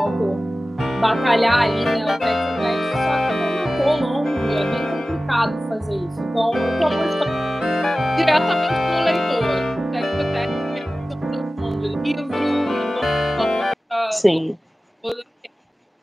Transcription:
0.05 G2 F3 B3
0.78 C2 G3 D4 E4 A#4
1.13 E3 A#3 C4 D4 E4 G4 C5
1.48 G1 G2 A#3 E4 G4 D5
1.85 E3 A#3 C4 D4 G4 A#4 E5
2.07 E4 A#4 D5 G5
2.19 F2 D#4 A4 C5 F5
2.56 F3 G3 A3 C4 D#4 G4 A4 D#5
2.92 C2 D#4 A4 C5 G5
3.28 F3 G3 A3 C4 D#4 G4 A4 D#5
3.65 C2 A#3 E4 G4 D5
4.00 E3 A#3 C4 D4
4.24 A#3 E4 G4 C5
4.36 G1 G2
4.71 E3 A#3 C4 D4
5.08 G1
5.44 E3 A#3 C4 D4
5.80 G1
6.17 E3 A#3 C4 D4
6.53 F2 A3 D#4 G4 C5
6.89 F3 G3 A3 C4 D#4 G4 A4 D5
7.26 C2 C4 G4 A4 D#5
7.59 F3 G3 A3 D#4 A4 C5 E5 F5
7.82 F4 B4 D5 G#5
7.95 C2 C3 D#4 A4 C5 G5
8.32 F3 G3 A3 D#4 A4 C5 F5
8.66 C2 D#4 A4 C5 G5
9.03 F3 G3 A3 D#4 A4 C5 F5
9.40 C2 D4 G4 A#4 E5
9.76 E3 A#3 C4 D4
10.00 A#3 E4 G4 D5
10.12 G1 G2
10.48 E3 A#3 C4 D4
10.86 G1
11.22 E3 A#3 C4 D4
11.58 G1 G2
11.94 E3 A#3 C4 D4
12.29 G2 F3 B3 D4 A4
12.65 G3 A3 B3 D4 F4 B4
13.01 D2 B3 F4 A4 D5
13.36 G3 A3 B3 C4 F4 A4 E5
13.60 F4 B4 D5 G5

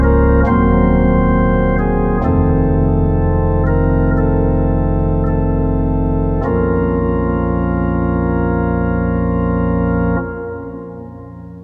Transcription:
Already playing: C#1 C#2 F3 A#3 C#4
0.04 A#4
0.47 D#1 D#2 F#3 A#3 C4 C5
1.79 G#4
2.24 F1 F2 D#3 A3 C4 A4
3.67 A#4
4.18 A4
5.27 A4
6.44 A#1 F2 F3 A#3 C#4 F4 A#4

